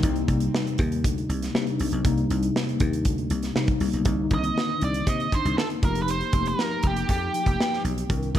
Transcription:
0.02 C2 C3 G3 A#3 D#4, kick, closed hi-hat
0.16 closed hi-hat
0.28 C2, kick, closed hi-hat
0.40 closed hi-hat
0.55 snare
0.67 closed hi-hat
0.78 D#2, kick, closed hi-hat
0.92 closed hi-hat
1.04 D2, kick, closed hi-hat
1.18 closed hi-hat
1.29 C2, closed hi-hat
1.42 snare, closed hi-hat
1.54 C3 G3 A#3 D4, snare
1.61 D#4
1.67 closed hi-hat
1.80 C2, open hi-hat
1.92 B1, closed hi-hat
2.04 C2 C3 G3 A#3 D#4, kick, closed hi-hat
2.18 closed hi-hat
2.30 C2, closed hi-hat
2.43 closed hi-hat
2.56 snare
2.69 closed hi-hat
2.80 D#2, kick, closed hi-hat
2.93 closed hi-hat
3.05 D2, kick, closed hi-hat
3.18 closed hi-hat
3.30 C2, closed hi-hat
3.43 snare, closed hi-hat
3.55 C3 G3 A#3 D#4, snare
3.68 kick, closed hi-hat
3.80 C2, open hi-hat
3.93 B1, closed hi-hat
4.05 C2 D3 A#3 C4 D#4, kick, closed hi-hat
4.30 C2 D#3 A#3 C4 D4, kick, closed hi-hat
4.34 D#4 D#5
4.44 closed hi-hat
4.58 snare
4.81 C2 D5, closed hi-hat
4.94 closed hi-hat
5.07 C3 D#5, kick, closed hi-hat
5.20 closed hi-hat
5.32 A#3 C4 D4 D#4 C5, kick, closed hi-hat
5.45 C2, closed hi-hat
5.58 A4, snare
5.70 closed hi-hat
5.82 F1 F3 A#3 D#4 F4 A#4, kick, closed hi-hat
5.89 G4
5.95 closed hi-hat
6.02 B4
6.08 C5, closed hi-hat
6.21 closed hi-hat
6.32 F1 F3 A3 D#4 G4, kick, closed hi-hat
6.39 A#3
6.46 A#4, closed hi-hat
6.59 snare
6.83 F1, kick, closed hi-hat
6.87 G4
6.96 closed hi-hat
7.09 F2 G4, kick, closed hi-hat
7.33 F3 A#3 D#4 G4, closed hi-hat
7.46 F1, kick, closed hi-hat
7.60 snare
7.73 snare
7.84 B1, closed hi-hat
7.98 closed hi-hat
8.09 C2 D#3 C4 D4 A#4, kick, closed hi-hat
8.23 closed hi-hat
8.34 C2 D3 D#3 C4 A#4, kick, closed hi-hat

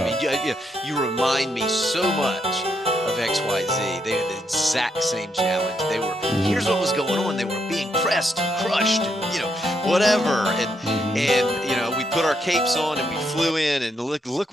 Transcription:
Already playing: D4 C#5
0.11 E4
0.33 F#4 D5
0.74 G4
0.96 A4
1.18 E3 G4
1.61 A3 A4
1.82 B4
2.02 G3 E4 C5
2.22 B4
2.44 F#3 A4
2.64 G4
2.85 E3 F#4 A4
3.08 B4
3.28 D3 G4 C5
3.49 B4
3.68 C3 A4
4.11 E3 C5
4.53 D#3 B4
4.95 E3
5.38 F#3 F#4 A4
5.59 E4
5.79 D#3 D#4
6.02 F#4
6.23 E3 E4 G4
6.45 F#4
6.65 F#3 G4
6.87 A4
7.07 G3 B4
7.50 C5
7.72 D5
7.94 E3 C4 E5
8.37 F3 F4 C5
8.59 G3
8.80 A3 E4
9.00 G3
9.22 F3 D4
9.43 E3
9.63 F3 C4
9.83 G3
10.04 A3 B3
10.25 G3
10.45 F3 A3 D5
10.86 A3 C4
11.28 G3 B3 B4
11.48 C5
11.69 C4 D5
11.92 E5
12.12 F3 D4 F5
12.54 B3 E5
12.75 D5
12.96 E3 C4
13.16 D3
13.38 E3 D4

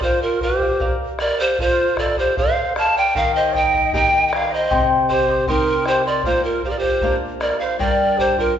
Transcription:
0.01 F4 A#4 C5 D5 F5, bombo low
0.22 F4 A#4
0.40 G4 A#4 C5 D5 F5, bombo low
0.60 D5 F5, bombo low
0.80 A#4 D5 F5, bombo low
1.19 A#4 D5 F5, bombo rim
1.39 G4 C5 D5 F5
1.59 F4 A4 C5 F5, bombo low
1.97 A4 C5 D5 F5, bombo rim, bombo low
2.17 G4 C5 F5, bombo low
2.37 A4 C5 F5, bombo low
2.76 A4 C5 F5 A5, bombo rim
2.97 C5 D5 F5 G5
3.15 D#3 G4 A#4 D#5 F5 G5 A#5, bombo low
3.35 C5 D#5
3.54 A#4 D#5 G5 A#5, bombo low
3.73 A#4 D#5 A#5, bombo low
3.93 A#3 D#4 G4 A#4 D#5 G5 A#5, bombo low
4.26 D#5 G5
4.32 A#4 D5 D#5 F5 G5 A#5, bombo rim
4.50 A#4 C5 D#5 A#5
4.70 C3 G4 C5 D#5 G5 C6, bombo low
5.08 G4 C5 D#5 G5 C6, bombo low
5.28 C5 D#5 C6, bombo low
5.47 C4 D#4 G4 A#4 C5 D#5 G5 C6, bombo low
5.86 G4 C5 D#5 G5 C6, bombo rim
6.06 A#4 C5 D5 D#5 C6
6.23 A#2 F4 A#4 C5 D5 F5, bombo low
6.44 F4 A#4
6.63 G4 A#4 C5 D5 F5, bombo low
6.70 A#4 D5
6.77 G4 C5
6.83 D5 F5, bombo low
7.01 A#3 D4 F4 A#4 D5 F5, bombo low
7.41 A#4 D5 F5, bombo rim
7.60 C5 D5 F5
7.79 G2 G4 A#4 D5 G5 A#5, bombo low
8.17 G4 A#4 C5 D5 G5 A#5, bombo low
8.37 F4 A#4 D5 A#5, bombo low
8.56 bombo low

